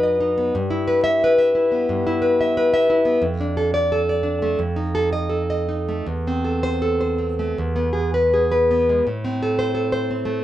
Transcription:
0.00 0.51 F#2 medium
0.00 0.19 D#4 medium
0.00 0.55 B4 medium
0.00 0.54 D#5 medium
0.21 0.55 D#4 medium
0.38 0.55 B3 medium
0.55 1.86 G2 medium
0.71 1.54 E4 medium
0.88 1.03 B4 medium
1.04 1.32 E5 medium
1.24 2.21 B4 medium
1.38 2.39 E5 medium
1.55 2.06 E4 medium
1.72 2.73 B3 medium
1.90 3.20 G2 medium
2.07 2.89 E4 medium
2.22 2.56 B4 medium
2.41 2.73 E5 medium
2.57 3.24 B4 medium
2.74 3.24 E5 medium
2.90 3.24 E4 medium
3.05 3.23 B3 medium
3.22 4.54 F2 medium
3.41 4.22 D4 medium
3.57 3.74 A4 medium
3.74 4.01 D5 medium
3.92 4.60 A4 medium
4.09 4.60 D5 medium
4.23 4.58 D4 medium
4.42 4.59 A3 medium
4.59 6.00 F2 medium
4.76 5.67 D#4 medium
4.95 5.12 A4 medium
5.12 5.42 D#5 medium
5.29 6.04 A4 medium
5.50 6.05 D#5 medium
5.68 6.05 D#4 medium
5.88 6.06 A3 medium
6.06 7.53 E2 medium
6.27 7.17 C4 medium
6.44 6.81 A4 medium
6.63 6.93 C5 medium
6.82 7.57 A4 medium
7.01 7.57 C5 medium
7.19 7.56 C4 medium
7.39 7.57 A3 medium
7.58 9.01 E2 medium
7.76 8.70 B3 medium
7.93 8.14 G#4 medium
8.14 8.43 B4 medium
8.34 9.05 G#4 medium
8.52 9.05 B4 medium
8.71 9.05 B3 medium
8.89 9.05 G#3 medium
9.07 10.40 A2 medium
9.25 10.09 C4 medium
9.42 9.73 A4 medium
9.59 9.85 C5 medium
9.74 10.43 A4 medium
9.92 10.44 C5 medium
10.10 10.44 C4 medium
10.25 10.43 A3 medium

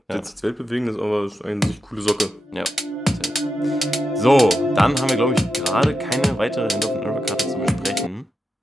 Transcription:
1.62 7.15 D4 medium
1.62 kick loud
1.62 closed hi-hat medium
1.69 7.07 F4 medium
2.08 closed hi-hat medium
2.15 6.24 E5 medium
2.20 closed hi-hat medium
2.29 8.06 C5 medium
2.66 closed hi-hat soft
2.78 closed hi-hat medium
3.07 kick medium
3.07 closed hi-hat medium
3.24 closed hi-hat medium
3.36 closed hi-hat medium
3.81 closed hi-hat medium
3.93 closed hi-hat medium
4.39 closed hi-hat medium
4.51 closed hi-hat medium
4.80 kick loud
4.97 closed hi-hat medium
5.09 closed hi-hat medium
5.37 kick loud
5.37 closed hi-hat medium
5.55 closed hi-hat medium
5.66 closed hi-hat medium
5.83 kick medium
6.12 closed hi-hat soft
6.24 8.06 C4 medium
6.24 kick loud
6.24 closed hi-hat medium
6.31 8.06 G4 medium
6.66 8.06 A4 medium
6.70 closed hi-hat medium
6.82 closed hi-hat medium
6.87 8.06 F5 medium
7.28 closed hi-hat soft
7.39 closed hi-hat medium
7.68 kick loud
7.68 closed hi-hat medium
7.85 closed hi-hat medium
7.97 closed hi-hat medium

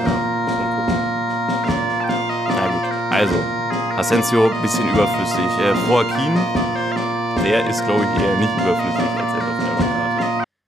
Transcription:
0.00 10.45 A#2 medium
0.00 10.45 A#3 medium
0.00 10.45 F4 medium
0.06 1.64 A#4 medium
0.06 concert bass drum medium
0.06 snare medium
0.47 snare medium
0.88 concert bass drum medium
0.88 snare medium
1.29 snare soft
1.49 snare medium
1.64 1.68 F5 medium
1.68 2.01 D5 medium
1.68 concert bass drum medium
1.68 snare loud
1.89 snare soft
2.00 2.09 G5 medium
2.00 2.04 A5 medium
2.09 2.30 F5 loud
2.09 snare medium
2.29 2.46 D#5 loud
2.29 snare soft
2.46 2.66 D5 loud
2.46 2.49 F5 loud
2.46 snare medium
2.66 2.84 D5 loud
2.66 2.69 F5 loud
2.71 snare soft
2.84 2.91 C5 medium
2.91 3.27 A#4 medium
2.91 snare soft
3.11 snare medium
3.27 3.71 A#4 medium
3.27 3.30 C5 medium
3.31 concert bass drum medium
3.31 snare medium
3.71 3.91 G#4 medium
3.71 snare medium
3.91 4.11 A#4 medium
4.11 4.45 D5 loud
4.11 snare medium
4.45 4.52 F5 medium
4.52 4.94 D#5 loud
4.52 snare soft
4.74 snare medium
4.94 5.14 F5 loud
4.94 concert bass drum medium
4.94 snare medium
5.14 5.31 D#5 loud
5.14 snare soft
5.31 5.74 D#5 loud
5.31 5.35 F5 loud
5.31 snare medium
5.55 snare soft
5.74 6.11 F5 loud
5.74 snare loud
5.95 snare soft
6.11 6.36 D5 loud
6.11 6.15 G5 loud
6.11 snare soft
6.35 6.56 D#5 medium
6.35 snare medium
6.55 6.76 D5 medium
6.55 concert bass drum medium
6.55 snare medium
6.76 6.92 C5 loud
6.92 6.96 F5 medium
6.96 7.37 D5 medium
6.96 snare medium
7.37 7.66 C5 loud
7.37 concert bass drum medium
7.37 snare loud
7.66 7.78 C5 medium
7.66 7.70 D5 medium
7.77 8.18 A#4 medium
7.77 snare soft
7.97 snare medium
8.17 8.59 D5 medium
8.17 concert bass drum medium
8.17 snare loud
8.37 snare soft
8.57 8.79 F5 medium
8.57 snare medium
8.78 8.96 D#5 loud
8.78 snare soft
8.96 9.17 D5 loud
8.96 8.99 F5 loud
8.96 snare loud
9.17 9.41 D5 medium
9.17 9.21 F5 medium
9.39 9.82 A#4 medium
9.39 snare soft
9.59 snare medium
9.79 10.19 D5 medium
9.79 concert bass drum medium
9.79 snare loud
10.19 10.40 D#5 medium
10.19 10.23 F5 medium
10.19 snare medium
10.40 10.43 G5 loud

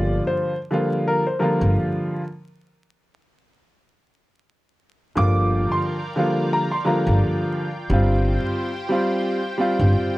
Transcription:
0.00 0.17 G1 loud
0.00 0.50 D3 medium
0.00 0.51 F3 medium
0.00 0.51 G3 medium
0.00 0.51 A#3 medium
0.00 0.52 F4 loud
0.00 0.22 D5 loud
0.27 0.57 C5 medium
0.71 1.21 D3 medium
0.71 1.21 F3 medium
0.71 1.22 G3 medium
0.71 1.22 A#3 medium
0.71 1.22 F4 loud
1.08 1.25 A#4 medium
1.27 1.40 C5 medium
1.39 2.20 D3 loud
1.39 2.21 F3 medium
1.39 2.21 G3 medium
1.39 2.21 A#3 medium
1.39 2.22 F4 loud
1.39 1.71 A#4 medium
1.61 1.74 G1 medium
5.15 5.62 G1 loud
5.15 5.96 D3 medium
5.15 5.96 F3 medium
5.15 5.96 G3 medium
5.15 5.97 A#3 medium
5.15 10.18 F4 medium
5.15 5.97 F4 loud
5.15 7.87 A#4 medium
5.15 7.87 D5 medium
5.15 10.18 G5 loud
5.15 5.67 D6 loud
5.72 6.02 C6 medium
6.16 6.66 D3 loud
6.16 6.67 F3 medium
6.16 6.67 G3 medium
6.16 6.67 A#3 medium
6.16 6.68 F4 loud
6.53 6.70 A#5 medium
6.71 6.85 C6 medium
6.85 7.66 D3 loud
6.85 7.66 F3 medium
6.85 7.66 G3 medium
6.85 7.67 A#3 medium
6.85 7.67 F4 loud
6.85 7.17 A#5 medium
7.07 7.19 G1 medium
7.89 8.35 G1 loud
7.89 8.69 G3 medium
7.89 8.70 C4 medium
7.89 10.18 G4 medium
7.89 10.18 C5 medium
7.93 8.71 F4 loud
8.89 9.39 G3 loud
8.89 9.40 C4 medium
8.89 9.40 F4 medium
9.58 10.18 G3 loud
9.58 10.18 C4 medium
9.58 10.18 F4 loud
9.79 9.92 G1 loud

